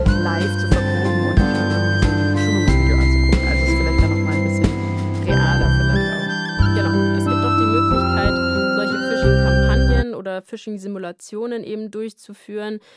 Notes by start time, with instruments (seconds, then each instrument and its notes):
0.05 steel-string acoustic guitar G2 F4, upright bass G2, tin whistle G6, kick, snare
0.40 snare
0.71 steel-string acoustic guitar D3 C4, tin whistle A6, kick, snare
1.04 steel-string acoustic guitar F4, snare
1.36 upright bass G2, steel-string acoustic guitar G2 D3 B3 D4 F4, tin whistle G6, kick, snare
1.53 snare
1.70 snare
2.02 steel-string acoustic guitar D3 D4, kick, snare
2.34 steel-string acoustic guitar F4, tin whistle B6, snare
2.67 upright bass C2, steel-string acoustic guitar C3 E4, tin whistle C7, kick, snare
3.00 snare
3.32 steel-string acoustic guitar E3 C4, kick, snare
3.66 steel-string acoustic guitar E4, snare
3.98 steel-string acoustic guitar G2, upright bass G2, kick, snare
4.31 steel-string acoustic guitar C4, snare
4.62 steel-string acoustic guitar E3 B3, kick, snare
4.97 snare
5.14 snare
5.27 upright bass C2, steel-string acoustic guitar C3 E3 G3 D4 E4, tin whistle G6
5.61 upright bass C2, steel-string acoustic guitar E3
5.93 steel-string acoustic guitar G3, tin whistle A6
6.26 steel-string acoustic guitar D4, tin whistle G6
6.46 tin whistle G6 A6
6.58 upright bass G2, steel-string acoustic guitar E4
6.62 tin whistle F6 G6
6.93 steel-string acoustic guitar G3
7.25 steel-string acoustic guitar D4, tin whistle E6
7.57 steel-string acoustic guitar E4
7.89 steel-string acoustic guitar F2 F3 G3 C4 G4, upright bass F2, tin whistle E6
8.05 tin whistle F6
8.23 upright bass F2
8.55 steel-string acoustic guitar G3
8.90 steel-string acoustic guitar C4, tin whistle G6
9.22 upright bass C2, steel-string acoustic guitar G4
9.56 steel-string acoustic guitar G3
9.89 steel-string acoustic guitar E2